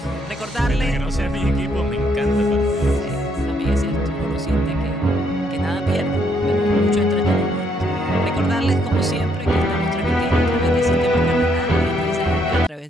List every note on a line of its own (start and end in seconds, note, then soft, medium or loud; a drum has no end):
0.00 0.11 C#2 medium
0.00 0.20 C#3 medium
0.00 0.29 E3 soft
0.00 0.58 G#3 medium
0.00 0.35 C#4 soft
0.00 0.57 C#4 medium
0.00 0.55 D#4 medium
0.00 0.35 E4 medium
0.00 0.35 G#4 soft
0.00 0.28 C#5 medium
0.00 reverse cymbal medium
0.04 0.12 C#3 medium
0.04 0.56 D#3 medium
0.58 0.67 C#2 medium
0.58 0.70 C#2 medium
0.58 0.76 C#2 medium
0.58 0.76 C#3 medium
0.58 1.71 C#3 medium
0.58 0.84 G#3 medium
0.58 5.00 G#3 medium
0.58 1.70 C#4 medium
0.58 4.99 C#4 medium
0.58 4.99 G#4 medium
0.58 4.99 C#5 medium
0.58 5.00 C#5 medium
0.58 4.99 E5 soft
0.58 impact medium
0.87 1.03 C#3 medium
1.14 1.22 C#2 soft
1.14 1.26 C#2 soft
1.14 1.31 C#2 medium
1.14 1.22 E3 soft
1.14 1.32 C#4 medium
1.42 1.50 C#2 medium
1.42 1.54 C#2 medium
1.42 1.59 C#2 medium
1.42 1.59 C#3 medium
1.42 1.68 G#3 medium
1.68 1.78 C#2 soft
1.68 1.82 C#2 soft
1.68 1.87 C#2 medium
1.68 1.78 C#3 soft
1.68 1.87 E3 medium
1.68 2.79 G#3 medium
1.68 2.80 G#4 loud
1.97 2.05 C#2 soft
1.97 2.14 C#2 medium
1.97 2.09 C#2 soft
1.97 2.15 E3 medium
1.97 2.06 E3 medium
2.26 2.42 C#2 medium
2.26 2.37 C#2 medium
2.26 2.34 C#2 medium
2.26 2.43 C#3 medium
2.26 2.52 G#3 medium
2.54 2.70 C#2 medium
2.81 2.89 C#2 medium
2.81 2.98 C#2 medium
2.81 2.93 C#2 medium
2.81 2.98 C#3 medium
2.81 3.37 F#3 medium
2.81 3.07 G#3 medium
2.81 3.36 F#4 medium
3.10 3.26 C#3 medium
3.37 3.45 C#2 soft
3.37 3.49 C#2 medium
3.37 3.54 C#2 medium
3.37 3.93 E3 medium
3.37 3.46 E3 medium
3.37 3.54 C#4 medium
3.37 3.91 E4 medium
3.64 3.81 C#2 loud
3.64 3.72 C#2 medium
3.64 3.76 C#2 medium
3.64 3.81 C#3 medium
3.64 3.91 G#3 medium
3.91 4.01 C#2 soft
3.91 4.09 C#2 medium
3.91 4.04 C#2 medium
3.91 4.01 C#3 medium
3.91 4.47 D#3 medium
3.91 4.10 E3 medium
3.91 4.47 D#4 medium
4.19 4.36 C#2 medium
4.19 4.28 C#2 medium
4.19 4.32 C#2 medium
4.19 4.37 E3 medium
4.19 4.29 E3 medium
4.47 4.56 C#2 medium
4.47 4.59 C#2 medium
4.47 4.65 C#2 medium
4.47 4.64 C#3 medium
4.47 5.03 D#3 medium
4.47 4.74 G#3 medium
4.47 5.03 D#4 medium
4.75 4.92 C#2 medium
5.02 5.14 F#1 medium
5.02 5.20 F#2 medium
5.02 5.11 F#2 medium
5.02 6.15 C#3 medium
5.02 5.20 F#3 medium
5.02 9.48 A#3 medium
5.02 5.30 A#3 medium
5.02 6.14 C#4 medium
5.02 9.44 C#4 medium
5.02 9.48 F#4 medium
5.02 9.48 A#4 medium
5.02 9.44 C#5 medium
5.02 9.44 F#5 medium
5.31 5.48 F#3 medium
5.58 5.70 F#1 medium
5.58 5.75 F#2 medium
5.58 5.67 F#2 medium
5.58 5.68 F#3 medium
5.58 5.76 F#4 medium
5.86 5.98 F#1 medium
5.86 6.03 F#2 loud
5.86 5.94 F#2 medium
5.86 6.04 F#3 medium
5.86 6.14 A#3 medium
6.14 6.25 F#1 medium
6.14 6.31 F#2 medium
6.14 6.22 F#2 medium
6.14 6.24 C#3 medium
6.14 7.26 G#3 medium
6.14 6.32 A#3 medium
6.14 7.26 G#4 loud
6.42 6.54 F#1 medium
6.42 6.59 F#2 medium
6.42 6.51 F#2 medium
6.42 6.50 F#3 medium
6.42 6.59 A#3 medium
6.70 6.82 F#1 medium
6.70 6.86 F#2 medium
6.70 6.78 F#2 medium
6.70 6.87 F#3 medium
6.70 6.97 A#3 medium
6.97 7.14 F#2 medium
7.24 7.37 F#1 loud
7.24 7.41 F#2 loud
7.24 7.34 F#2 loud
7.24 7.42 F#3 loud
7.24 7.80 F#3 medium
7.24 7.52 A#3 medium
7.24 7.82 F#4 loud
7.52 7.69 F#3 medium
7.80 7.93 F#1 medium
7.80 7.97 F#2 medium
7.80 7.89 F#2 medium
7.80 8.37 D#3 loud
7.80 7.91 F#3 medium
7.80 8.37 D#4 loud
7.80 7.98 F#4 medium
8.08 8.21 F#1 medium
8.08 8.25 F#2 loud
8.08 8.17 F#2 medium
8.08 8.26 F#3 loud
8.08 8.36 A#3 medium
8.36 8.49 F#1 medium
8.36 8.53 F#2 medium
8.36 8.44 F#2 medium
8.36 8.93 C#3 medium
8.36 8.47 C#3 medium
8.36 8.53 A#3 medium
8.36 8.93 C#4 loud
8.63 8.76 F#1 medium
8.63 8.80 F#2 medium
8.63 8.72 F#2 medium
8.63 8.75 F#3 medium
8.63 8.82 A#3 medium
8.91 9.04 F#1 loud
8.91 8.99 F#2 medium
8.91 9.09 F#2 medium
8.91 9.20 D#3 medium
8.91 9.09 F#3 loud
8.91 9.19 A#3 medium
8.91 9.20 D#4 medium
9.20 9.37 F#2 medium
9.46 9.59 E1 loud
9.46 9.55 E2 loud
9.46 9.64 E2 loud
9.46 9.65 E3 loud
9.46 10.00 G3 loud
9.46 12.67 G3 medium
9.46 9.74 B3 loud
9.46 9.99 G4 loud
9.46 12.67 G4 medium
9.46 12.67 E5 medium
9.46 12.67 G5 medium
9.50 12.67 E4 medium
9.50 12.67 B4 medium
9.75 9.92 E3 medium
10.03 10.15 E1 medium
10.03 10.11 E2 medium
10.03 10.20 E2 medium
10.03 10.12 G3 medium
10.03 10.30 B3 loud
10.03 10.21 E4 medium
10.03 10.31 B4 loud
10.30 10.42 E1 loud
10.30 10.39 E2 loud
10.30 10.48 E2 loud
10.30 10.48 E3 loud
10.30 10.45 B3 loud
10.30 10.58 B3 loud
10.30 10.45 B4 loud
10.46 10.59 A#3 medium
10.46 10.60 A#4 loud
10.58 10.71 E1 medium
10.58 10.66 E2 medium
10.58 10.76 E2 medium
10.58 10.66 E3 medium
10.58 10.76 G3 medium
10.58 11.70 B3 loud
10.58 11.71 B4 loud
10.86 10.98 E1 medium
10.86 10.94 E2 medium
10.86 11.03 E2 medium
10.86 11.04 G3 medium
10.86 10.95 G3 medium
11.13 11.26 E1 loud
11.13 11.31 E2 medium
11.13 11.23 E2 loud
11.13 11.31 E3 loud
11.13 11.40 B3 medium
11.42 11.59 E2 medium
11.70 11.81 E1 loud
11.70 11.78 E2 loud
11.70 11.87 E2 loud
11.70 11.87 E3 loud
11.70 12.26 G3 loud
11.70 11.96 B3 loud
11.70 12.25 G4 loud
11.98 12.15 E3 medium
12.26 12.37 E1 medium
12.26 12.42 E2 medium
12.26 12.34 E2 medium
12.26 12.54 F#3 loud
12.26 12.34 G3 medium
12.26 12.43 E4 medium
12.26 12.53 F#4 loud
12.53 12.65 E1 medium
12.53 12.61 E2 medium
12.53 12.67 E2 loud
12.53 12.67 E3 loud
12.53 12.67 E3 medium
12.53 12.67 B3 loud
12.53 12.67 E4 loud